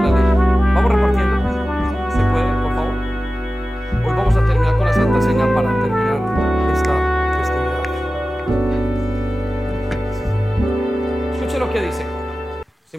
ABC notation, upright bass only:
X:1
M:4/4
L:1/8
Q:"Swing" 1/4=57
K:Cdor
V:1 name="Upright bass" clef=bass
C,,2- (3C,, D,, ^C,, G,,,3 B,,, | A,,,4 D,,4 | G,,,3 _A,,, D,,4 |]